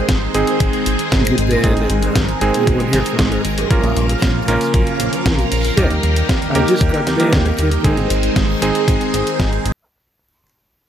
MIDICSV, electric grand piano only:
0, 0, Header, 1, 2, 480
1, 0, Start_track
1, 0, Key_signature, -4, "major"
1, 0, Tempo, 517241
1, 1520, Time_signature, 4, 2, 24, 8
1, 9023, End_track
2, 0, Start_track
2, 0, Title_t, "Electric grand piano"
2, 0, Program_c, 0, 2
2, 0, Note_on_c, 0, 56, 73
2, 0, Note_on_c, 0, 60, 70
2, 0, Note_on_c, 0, 63, 70
2, 0, Note_on_c, 0, 68, 83
2, 291, Note_off_c, 0, 60, 0
2, 292, Note_off_c, 0, 56, 0
2, 292, Note_off_c, 0, 63, 0
2, 292, Note_off_c, 0, 68, 0
2, 321, Note_on_c, 0, 56, 89
2, 321, Note_on_c, 0, 60, 85
2, 321, Note_on_c, 0, 63, 85
2, 321, Note_on_c, 0, 68, 102
2, 1492, Note_off_c, 0, 56, 0
2, 1492, Note_off_c, 0, 60, 0
2, 1492, Note_off_c, 0, 63, 0
2, 1492, Note_off_c, 0, 68, 0
2, 1520, Note_on_c, 0, 56, 75
2, 1520, Note_on_c, 0, 68, 86
2, 1521, Note_on_c, 0, 60, 70
2, 1521, Note_on_c, 0, 63, 69
2, 2211, Note_off_c, 0, 56, 0
2, 2211, Note_off_c, 0, 68, 0
2, 2212, Note_off_c, 0, 60, 0
2, 2212, Note_off_c, 0, 63, 0
2, 2240, Note_on_c, 0, 56, 93
2, 2240, Note_on_c, 0, 60, 85
2, 2240, Note_on_c, 0, 63, 82
2, 2240, Note_on_c, 0, 68, 101
2, 3411, Note_off_c, 0, 56, 0
2, 3411, Note_off_c, 0, 60, 0
2, 3411, Note_off_c, 0, 63, 0
2, 3411, Note_off_c, 0, 68, 0
2, 3440, Note_on_c, 0, 58, 78
2, 3440, Note_on_c, 0, 65, 69
2, 3440, Note_on_c, 0, 70, 84
2, 3441, Note_on_c, 0, 61, 73
2, 4132, Note_off_c, 0, 58, 0
2, 4132, Note_off_c, 0, 61, 0
2, 4132, Note_off_c, 0, 65, 0
2, 4132, Note_off_c, 0, 70, 0
2, 4159, Note_on_c, 0, 58, 94
2, 4159, Note_on_c, 0, 65, 82
2, 4159, Note_on_c, 0, 70, 100
2, 4160, Note_on_c, 0, 61, 84
2, 5331, Note_off_c, 0, 58, 0
2, 5331, Note_off_c, 0, 61, 0
2, 5331, Note_off_c, 0, 65, 0
2, 5331, Note_off_c, 0, 70, 0
2, 5360, Note_on_c, 0, 58, 77
2, 5360, Note_on_c, 0, 63, 68
2, 5360, Note_on_c, 0, 67, 66
2, 5360, Note_on_c, 0, 70, 85
2, 6051, Note_off_c, 0, 58, 0
2, 6051, Note_off_c, 0, 63, 0
2, 6051, Note_off_c, 0, 67, 0
2, 6051, Note_off_c, 0, 70, 0
2, 6081, Note_on_c, 0, 58, 90
2, 6081, Note_on_c, 0, 63, 83
2, 6081, Note_on_c, 0, 70, 97
2, 6082, Note_on_c, 0, 67, 87
2, 6657, Note_off_c, 0, 58, 0
2, 6657, Note_off_c, 0, 63, 0
2, 6657, Note_off_c, 0, 67, 0
2, 6657, Note_off_c, 0, 70, 0
2, 6681, Note_on_c, 0, 58, 77
2, 6681, Note_on_c, 0, 63, 70
2, 6681, Note_on_c, 0, 67, 71
2, 6681, Note_on_c, 0, 70, 84
2, 7252, Note_off_c, 0, 58, 0
2, 7252, Note_off_c, 0, 63, 0
2, 7252, Note_off_c, 0, 67, 0
2, 7252, Note_off_c, 0, 70, 0
2, 7281, Note_on_c, 0, 56, 77
2, 7281, Note_on_c, 0, 60, 67
2, 7281, Note_on_c, 0, 63, 70
2, 7281, Note_on_c, 0, 68, 82
2, 7972, Note_off_c, 0, 56, 0
2, 7972, Note_off_c, 0, 60, 0
2, 7972, Note_off_c, 0, 63, 0
2, 7972, Note_off_c, 0, 68, 0
2, 7999, Note_on_c, 0, 60, 80
2, 7999, Note_on_c, 0, 68, 102
2, 8000, Note_on_c, 0, 56, 87
2, 8000, Note_on_c, 0, 63, 85
2, 9023, Note_off_c, 0, 56, 0
2, 9023, Note_off_c, 0, 60, 0
2, 9023, Note_off_c, 0, 63, 0
2, 9023, Note_off_c, 0, 68, 0
2, 9023, End_track
0, 0, End_of_file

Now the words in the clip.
she'd get banned, and uh, you wouldn't hear from her for a while. And she'd text me and go, "Holy shit, I just got banned. I can't believe this."